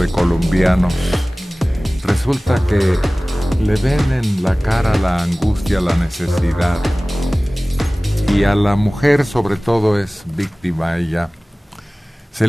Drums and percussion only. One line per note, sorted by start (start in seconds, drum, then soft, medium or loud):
0.08 closed hi-hat soft
0.08 tambourine soft
0.18 kick loud
0.18 snare loud
0.18 closed hi-hat medium
0.18 tambourine soft
0.42 open hi-hat loud
0.42 tambourine medium
0.56 tambourine soft
0.66 kick loud
0.66 closed hi-hat medium
0.66 tambourine soft
0.80 closed hi-hat soft
0.90 open hi-hat loud
0.90 tambourine medium
1.03 closed hi-hat soft
1.03 tambourine soft
1.13 kick loud
1.13 snare loud
1.13 closed hi-hat medium
1.13 tambourine soft
1.27 closed hi-hat medium
1.37 open hi-hat loud
1.37 tambourine medium
1.51 closed hi-hat medium
1.51 tambourine soft
1.61 kick loud
1.61 closed hi-hat medium
1.61 tambourine soft
1.75 closed hi-hat soft
1.85 kick medium
1.85 open hi-hat loud
1.85 tambourine medium
1.99 closed hi-hat soft
1.99 tambourine soft
2.08 kick loud
2.08 snare loud
2.08 closed hi-hat medium
2.08 tambourine soft
2.33 open hi-hat loud
2.33 tambourine medium
2.47 tambourine soft
2.56 kick loud
2.56 closed hi-hat medium
2.56 tambourine soft
2.70 closed hi-hat soft
2.80 open hi-hat loud
2.80 tambourine medium
2.94 closed hi-hat soft
2.94 tambourine soft
3.04 kick loud
3.04 snare loud
3.04 closed hi-hat medium
3.04 tambourine soft
3.18 closed hi-hat medium
3.28 open hi-hat loud
3.28 tambourine medium
3.42 closed hi-hat medium
3.42 tambourine soft
3.52 kick loud
3.52 closed hi-hat medium
3.52 tambourine soft
3.65 closed hi-hat soft
3.76 open hi-hat loud
3.76 tambourine medium
3.89 closed hi-hat soft
3.89 tambourine soft
3.99 kick loud
3.99 snare loud
3.99 closed hi-hat medium
3.99 tambourine soft
4.23 open hi-hat loud
4.23 tambourine medium
4.37 tambourine soft
4.47 kick loud
4.47 closed hi-hat medium
4.47 tambourine soft
4.61 closed hi-hat soft
4.71 open hi-hat loud
4.71 tambourine medium
4.84 closed hi-hat soft
4.84 tambourine soft
4.94 kick loud
4.94 snare loud
4.94 closed hi-hat medium
4.94 tambourine soft
5.08 closed hi-hat medium
5.18 open hi-hat loud
5.18 tambourine medium
5.32 closed hi-hat medium
5.32 tambourine soft
5.42 kick loud
5.42 closed hi-hat medium
5.42 tambourine soft
5.56 closed hi-hat soft
5.66 kick medium
5.66 open hi-hat loud
5.66 tambourine medium
5.80 closed hi-hat soft
5.80 tambourine soft
5.89 kick loud
5.89 snare loud
5.89 closed hi-hat medium
5.89 tambourine soft
6.14 open hi-hat loud
6.14 tambourine medium
6.28 tambourine soft
6.37 kick loud
6.37 closed hi-hat medium
6.37 tambourine soft
6.51 closed hi-hat soft
6.61 kick medium
6.61 open hi-hat loud
6.61 tambourine medium
6.75 closed hi-hat soft
6.75 tambourine soft
6.85 kick loud
6.85 snare loud
6.85 closed hi-hat medium
6.85 tambourine soft
6.99 closed hi-hat medium
7.09 open hi-hat loud
7.09 tambourine medium
7.22 closed hi-hat medium
7.22 tambourine soft
7.33 kick loud
7.33 closed hi-hat medium
7.33 tambourine soft
7.46 closed hi-hat soft
7.56 open hi-hat loud
7.56 tambourine medium
7.70 closed hi-hat soft
7.70 tambourine soft
7.80 kick loud
7.80 snare loud
7.80 closed hi-hat medium
7.80 tambourine soft
7.94 closed hi-hat soft
8.04 open hi-hat loud
8.04 tambourine medium
8.18 closed hi-hat soft
8.18 tambourine soft
8.28 snare loud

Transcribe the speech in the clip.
de colombianos. Resulta que le ven en la cara la angustia, la necesidad. Y a la mujer sobre todo es víctima ella. Se